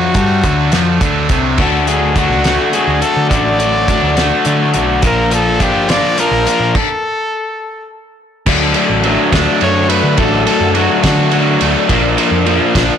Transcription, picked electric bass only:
Already playing: F2
0.15 G2
0.43 D2
0.72 F2
1.01 D2
1.30 C2
1.59 D2
2.30 C#2
2.88 D2
3.17 D3
3.31 A1
4.03 D2
4.46 D3
4.75 B1
5.03 A#1
5.74 G1
6.31 A#1
6.60 A#2
8.46 D2
8.90 A1
9.32 D2
9.62 F#2
10.04 D3
10.18 A1
10.61 F#2
11.03 D3
11.61 D2
11.89 A#1
12.31 F2
12.75 A#1

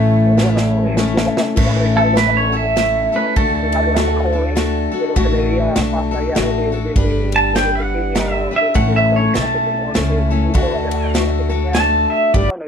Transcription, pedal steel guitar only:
Already playing: A3
1.97 A4
2.17 B4
2.37 C#5
2.57 E5
3.16 B4
3.37 A4
3.55 A4
7.36 A5
7.56 G5
7.75 F#5
8.31 E5
8.56 E5
8.75 F#5
8.96 E5
9.16 C#5
9.36 A5
11.75 A5
12.10 E5
12.34 D5

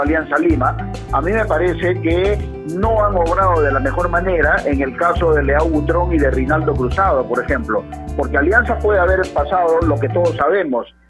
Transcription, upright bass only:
0.50 A1
1.08 A1
1.81 A1
2.25 C2
2.83 G1
3.41 G1
5.16 C2
5.74 C2
6.47 C2
6.91 E2
7.48 D2
8.07 D2
9.82 A1

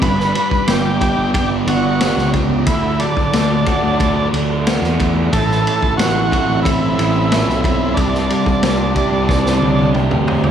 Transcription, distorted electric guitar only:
Already playing: D4
0.01 G2
0.35 G3
0.68 B3
1.01 G4
1.34 B3
1.67 D4
2.00 G4
2.34 B3
2.67 D3
3.00 F#3
3.34 A3
3.67 F#4
4.01 A3
4.33 D4
4.66 F#4
5.00 A3
5.32 A2
5.65 E3
5.98 C4
6.32 A4
6.65 C4
6.98 E4
7.32 A4
7.64 C4
7.97 C3
8.30 G3
8.62 C4
8.96 G4
9.29 C4
9.62 D4
9.95 G4
10.28 C4

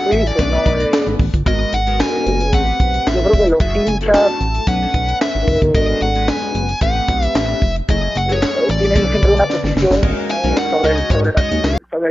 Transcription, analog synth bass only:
0.12 A1
0.39 B1
0.66 B1
1.07 G#1
1.19 A1
1.34 G1
1.46 G#1
1.73 G#1
2.26 F#1
2.53 A1
2.80 B1
3.07 A1
3.33 F1
3.60 F#1
3.87 F#1
4.41 A1
4.67 B1
4.94 B1
5.35 G#1
5.48 F#1
5.62 G1
5.75 G#1
6.01 G#1
6.55 F#1
6.82 A1
7.08 B1
7.35 A1
7.62 F1
7.89 F#1
8.15 F#1
8.69 A1
8.96 B1
9.23 B1
9.64 G#1
9.76 F#1
9.90 G1
10.03 G#1
10.44 B1
10.83 C#2
11.10 G#2
11.52 D#2
11.64 C#2

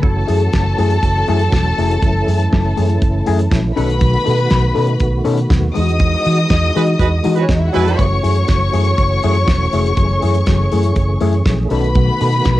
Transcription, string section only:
0.03 A4 A5
3.76 B4 B5
5.75 D#5 D#6
7.40 C#4 C#5
7.51 D#4 D#5
7.59 E4 E5
7.67 F#4 F#5
7.75 G#4 G#5
7.83 A4 A5
7.92 B4 B5
7.99 C#5 C#6
11.71 B4 B5

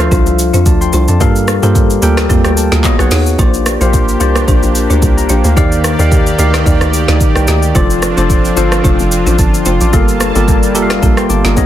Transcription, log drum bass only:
0.12 C2
0.27 C2
0.54 F2
0.66 D2
0.93 C2
1.08 F2
1.21 G2
1.63 G2
2.02 D2
2.30 F2
2.45 D2
2.72 D2
2.99 B1
3.12 D#2
3.39 A#1
3.81 A#1
4.21 C2
4.48 A#1
4.63 A#1
4.90 D2
5.02 C2
5.30 A#1
5.45 D2
5.57 D#2
5.99 D#2
6.39 D2
6.66 D#2
6.81 D2
7.08 D2
7.36 C2
7.48 D2
7.75 F1
8.17 F1
8.57 G1
8.84 F1
8.99 F1
9.27 A1
9.39 G1
9.66 F1
9.81 A1
9.93 G1
10.36 G1
10.75 F1
11.03 A#1
11.30 G1
11.45 G1
11.57 B1

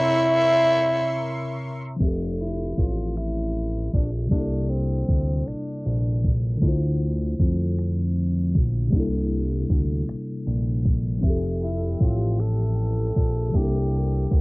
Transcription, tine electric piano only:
Already playing: C3 C4 E4 A#4 C#5
1.96 F3 C4
2.02 G4 E5
2.07 A4
4.26 C3 G3
4.31 A#3 D4
4.36 E4 A4
6.57 D3 A3
6.63 E4 F4
6.68 C5
8.88 C3 G3
8.92 A#3 D4
8.97 E4 A4
11.18 F3 C4
11.24 G4 E5
11.30 A4
13.49 C3 G3
13.54 A#3 D4
13.59 E4 A4

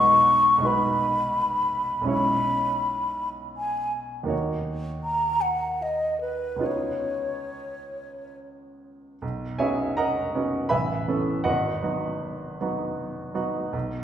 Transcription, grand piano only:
Already playing: B1 G#3 D#4 F#4 B4
0.58 B1 G#3 D#4
0.63 F#4 B4
2.01 B1 G#3 C#4
2.07 E4 C#5
4.23 D#2 A#3 D#4
4.28 F#4 C#5
6.56 C#2 B3 D#4
6.61 F4 C#5
9.22 B1
9.59 B3 C#4 D#4 F#4 G#4 C#5 E5 G#5
9.97 A#4 D#5 F#5 A#5
10.35 B3 C#4 D#4 F#4
10.69 A1 B4 E5 G#5 B5
11.08 E3 B3 C#4 A4
11.44 G#1 F#4 B4 D#5 F#5
11.82 F#3 B3 D#4 F#4
12.61 F#3 B3 D#4 F#4
13.34 F#3 B3 D#4 F#4
13.73 B1

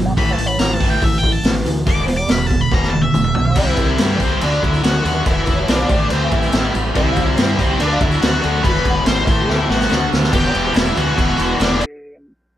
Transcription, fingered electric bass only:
Already playing: G#1
0.17 A1
0.38 A1
0.59 A1
0.81 A1
1.02 A1
1.44 A1
1.66 D2
1.87 E1
2.30 E1
2.72 E1
3.15 E1
3.36 B1
3.57 C2
3.78 C2
3.99 G2
4.20 C2
4.42 D2
4.63 D2
4.84 D2
5.05 D#2
5.27 E1
5.47 E1
5.68 B1
5.90 A1
6.10 D2
6.32 A1
6.53 A1
6.75 A1
6.96 C2
7.17 C2
7.38 G2
7.59 C2
7.80 D2
8.01 D2
8.22 D2
8.45 D2
8.64 E1
8.86 E1
9.06 G#1
9.28 A1
9.48 D2
9.70 A1
9.91 D2
10.13 D2
10.33 E1
10.54 E1
10.75 E1
10.97 D2
11.18 E1
11.39 E1
11.60 E1

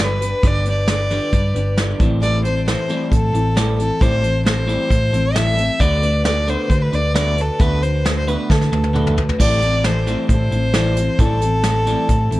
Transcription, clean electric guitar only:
0.00 G2 D3 G3
0.22 G2 D3
0.44 G2 D3 G3
0.67 G2 D3
0.88 G2 D3
1.11 G2 D3 G3
1.33 G2 D3
1.55 G2 D3
1.77 G2 D3 G3
2.00 A2 E3 G3
2.22 A2 E3 G3
2.45 A2 E3
2.68 A2 E3
2.90 A2 E3 G3
3.11 A2 E3
3.34 A2 E3
3.56 A2 E3 G3
3.79 A2 E3
4.01 A2 E3 G3
4.24 A2 E3
4.45 A2 E3
4.67 A2 E3 G3
4.90 A2 E3
5.13 A2 E3
5.35 A2 E3 G3
5.57 A2 E3
5.80 D3 A3 B3
6.02 D3 A3
6.25 D3 A3
6.48 D3 A3 B3
6.70 D3 A3
6.92 D3 A3
7.14 D3 A3 B3
7.37 D3 A3
7.60 D3 A3 B3
7.83 D3 A3
8.05 D3 A3
8.28 D3 A3 B3
8.51 A3
8.72 D3 A3
8.93 D3 A3 B3
9.17 D3 A3
9.39 A2 E3 G3
9.63 E3
9.84 A2 E3
10.07 A2 E3 G3
10.30 A2 E3
10.52 A2 E3
10.75 A2 E3 G3
10.97 A2 E3
11.19 A2 E3 G3
11.42 E3
11.64 A2 E3
11.86 A2 E3 G3
12.09 A2 E3
12.31 A2 E3

